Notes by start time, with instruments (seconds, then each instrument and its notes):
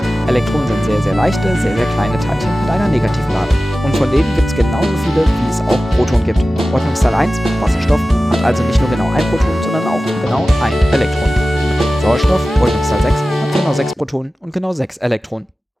0.02 fingered electric bass A1, steel-string acoustic guitar A2 D3 F#3 A3 D4 F#4, harmonica B4
0.23 overdriven electric guitar A2 D3, steel-string acoustic guitar A3 D4 F#4, harmonica D5
0.27 steel-string acoustic guitar F#3
0.46 steel-string acoustic guitar A2 D3 F#3 A3 D4 F#4
0.66 fingered electric bass A1, overdriven electric guitar A2 D3, steel-string acoustic guitar A3 D4 F#4, harmonica D5
0.70 steel-string acoustic guitar F#3
0.89 overdriven electric guitar A2 D3, steel-string acoustic guitar F#3 A3 D4 F#4, harmonica D5
1.11 fingered electric bass A1, overdriven electric guitar A2 D3, steel-string acoustic guitar F#3 A3 D4 F#4, harmonica E5
1.32 steel-string acoustic guitar A2 D3 F#3 A3 D4 F#4, harmonica F#5
1.54 overdriven electric guitar A2 D3, steel-string acoustic guitar F#3 A3 D4 F#4
1.77 fingered electric bass A1, steel-string acoustic guitar A2 D3 F#3 A3 D4 F#4, harmonica D5
1.98 overdriven electric guitar A2 D3, steel-string acoustic guitar F#3 A3 D4 F#4
2.12 harmonica A4
2.19 steel-string acoustic guitar A2 D3 F#3 A3 D4 F#4, harmonica B4
2.41 fingered electric bass A1, overdriven electric guitar A2 D3, steel-string acoustic guitar F#3 A3 D4 F#4, harmonica A4
2.63 overdriven electric guitar A2 D3, steel-string acoustic guitar F#3 A3 D4 F#4
2.83 fingered electric bass A1, overdriven electric guitar A2 D3, steel-string acoustic guitar F#3 A3 D4 F#4
3.06 steel-string acoustic guitar A2 D3 F#3 A3 D4 F#4, harmonica A4
3.29 overdriven electric guitar A2 D3, steel-string acoustic guitar F#3 A3 D4 F#4, harmonica B4
3.50 fingered electric bass G1, steel-string acoustic guitar G2 D3 G3 B3 D4 G4, harmonica B4, kick, closed hi-hat
3.73 steel-string acoustic guitar G3 B3 D4 G4, harmonica D5, closed hi-hat
3.93 steel-string acoustic guitar G2 D3 G3 B3 D4 G4, snare, closed hi-hat
4.16 fingered electric bass D2, steel-string acoustic guitar G3 B3 D4 G4, kick, closed hi-hat
4.20 harmonica B4
4.38 steel-string acoustic guitar G3 B3 D4 G4, kick, closed hi-hat
4.60 fingered electric bass D2, steel-string acoustic guitar G3 B3 D4 G4, harmonica B4, kick, closed hi-hat
4.82 steel-string acoustic guitar G2 D3 G3 B3 D4 G4, snare, closed hi-hat
5.04 steel-string acoustic guitar G3 B3 D4 G4, closed hi-hat
5.08 harmonica A4
5.26 fingered electric bass A1, steel-string acoustic guitar A2 E3 F#3 A3 C#4 F#4, kick, closed hi-hat
5.48 overdriven electric guitar A2, steel-string acoustic guitar F#3 A3 C#4 F#4, closed hi-hat
5.69 steel-string acoustic guitar A2 E3 F#3 A3 C#4 F#4, snare, closed hi-hat
5.91 fingered electric bass E2, overdriven electric guitar A2, steel-string acoustic guitar F#3 A3 C#4 F#4, kick, closed hi-hat
6.13 overdriven electric guitar A2, steel-string acoustic guitar F#3 A3 C#4 F#4, kick, closed hi-hat
6.35 fingered electric bass E2, overdriven electric guitar A2, steel-string acoustic guitar C#4 F#4, kick, closed hi-hat
6.39 steel-string acoustic guitar F#3 A3
6.58 steel-string acoustic guitar A2 E3 F#3 A3 C#4 F#4, snare, closed hi-hat
6.78 overdriven electric guitar A2 A3, steel-string acoustic guitar C#4 F#4, harmonica A4, closed hi-hat
6.82 steel-string acoustic guitar F#3 A3
7.00 fingered electric bass A1, steel-string acoustic guitar A2 E3 F#3 A3 C#4 F#4, harmonica C#5, kick, closed hi-hat
7.22 overdriven electric guitar A2 A3, steel-string acoustic guitar C#4 F#4, closed hi-hat
7.26 steel-string acoustic guitar F#3 A3, harmonica C#5
7.45 steel-string acoustic guitar A2 E3 F#3 A3 C#4 F#4, snare, closed hi-hat
7.66 fingered electric bass E2, overdriven electric guitar A2, steel-string acoustic guitar F#3 A3 C#4 F#4, harmonica E5, kick, closed hi-hat
7.88 overdriven electric guitar A2, steel-string acoustic guitar F#3 A3, harmonica C#5, kick, closed hi-hat
7.92 steel-string acoustic guitar C#4 F#4
8.09 fingered electric bass E2, overdriven electric guitar A2, steel-string acoustic guitar C#4 F#4, harmonica D5, kick, closed hi-hat
8.14 steel-string acoustic guitar F#3 A3
8.32 steel-string acoustic guitar A2 E3 F#3 A3 C#4 F#4, harmonica E5, snare, closed hi-hat
8.52 overdriven electric guitar A2, steel-string acoustic guitar C#4 F#4, harmonica C#5, closed hi-hat
8.56 steel-string acoustic guitar F#3 A3
8.74 fingered electric bass A1, overdriven electric guitar A2 C#4, kick, closed hi-hat
8.78 steel-string acoustic guitar A2 E3 F#3 A3 C#4 F#4, harmonica A4
8.95 overdriven electric guitar A2, steel-string acoustic guitar C#4 F#4, harmonica B4, closed hi-hat
8.99 steel-string acoustic guitar F#3 A3
9.18 steel-string acoustic guitar A2 E3 F#3 A3 C#4 F#4, harmonica B4, snare, closed hi-hat
9.37 fingered electric bass E2, overdriven electric guitar A2, steel-string acoustic guitar C#4 F#4, kick, closed hi-hat
9.42 steel-string acoustic guitar F#3 A3, harmonica C#5
9.60 overdriven electric guitar A2, steel-string acoustic guitar F#3 A3 C#4 F#4
9.82 overdriven electric guitar A2 A3, steel-string acoustic guitar F#4
9.87 steel-string acoustic guitar F#3 A3 C#4
10.04 steel-string acoustic guitar A2 E3 F#3 C#4, overdriven electric guitar A3, snare
10.08 steel-string acoustic guitar A3 F#4
10.16 high tom
10.27 overdriven electric guitar A2, steel-string acoustic guitar C#4 F#4, mid tom
10.31 steel-string acoustic guitar F#3 A3
10.37 floor tom
10.48 fingered electric bass D2, steel-string acoustic guitar D3 F#3 A3 F#4 A4, grand piano D4 F#4 A4 D5, overdriven electric guitar D4, harmonica D5, kick, crash
10.70 steel-string acoustic guitar A3 F#4 A4, overdriven electric guitar D4, harmonica E5, open hi-hat
10.82 fingered electric bass D2, kick
10.91 steel-string acoustic guitar D3 F#3 A3 F#4 A4, grand piano D4 F#4 A4 D5, overdriven electric guitar D4, harmonica F#5, snare, open hi-hat
11.12 overdriven electric guitar D4 A4, grand piano D4 F#4 A4 D5, harmonica F#5, open hi-hat
11.16 steel-string acoustic guitar A3 F#4 A4
11.25 fingered electric bass D2, kick
11.35 fingered electric bass D2, steel-string acoustic guitar F#3 A3 F#4, grand piano D4 F#4 A4 D5, kick, open hi-hat
11.40 steel-string acoustic guitar A4
11.58 overdriven electric guitar D4, steel-string acoustic guitar F#4 A4, open hi-hat
11.62 steel-string acoustic guitar A3
11.79 steel-string acoustic guitar D3 F#3 A3 F#4 A4, overdriven electric guitar D4, grand piano D4 F#4 A4 D5, harmonica D5, snare, open hi-hat
12.01 steel-string acoustic guitar A3 F#4 A4, harmonica E5, open hi-hat
12.13 snare
12.22 fingered electric bass D2, steel-string acoustic guitar D3 F#3 A3 F#4 A4, overdriven electric guitar D4, grand piano D4 F#4 A4 D5, harmonica D5, kick, open hi-hat
12.44 steel-string acoustic guitar A3 F#4 A4, overdriven electric guitar D4, harmonica A4, open hi-hat
12.56 fingered electric bass D2, kick
12.65 steel-string acoustic guitar D3 F#3 A3 F#4 A4, overdriven electric guitar D4, grand piano D4 F#4 A4 D5, snare, open hi-hat
12.86 steel-string acoustic guitar A3 F#4 A4, grand piano D4 F#4 A4 D5, open hi-hat
12.93 overdriven electric guitar D4
12.99 fingered electric bass D2, kick
13.08 fingered electric bass D3, steel-string acoustic guitar F#3 A3 F#4 A4, grand piano D4 F#4 A4 D5, kick, open hi-hat
13.30 steel-string acoustic guitar A3 F#4 A4, harmonica G4, open hi-hat
13.35 overdriven electric guitar D4
13.52 steel-string acoustic guitar D3 F#3 A3 F#4 A4, grand piano D4 F#4 A4, snare, open hi-hat
13.56 overdriven electric guitar D4 A4, grand piano D5
13.75 steel-string acoustic guitar A3 F#4 A4, open hi-hat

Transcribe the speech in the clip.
Elektronen sind sehr, sehr leichte, sehr, sehr kleine Teilchen mit einer negativen Ladung. Und von denen gibt es genauso viele, wie es auch Protonen gibt. Ordnungszahl 1, Wasserstoff, hat also nicht nur genau ein Proton, sondern auch genau ein Elektron. Sauerstoff, Ordnungszahl 6, hat genau 6 Protonen und genau 6 Elektronen.